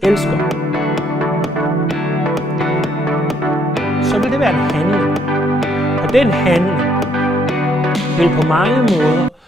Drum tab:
SD |--------|--------|--------|--------|
BD |o-o-o-o-|o-o-o-o-|o-o-o-o-|o-o-o-o-|

SD |--o---o-|
BD |o-o-o-o-|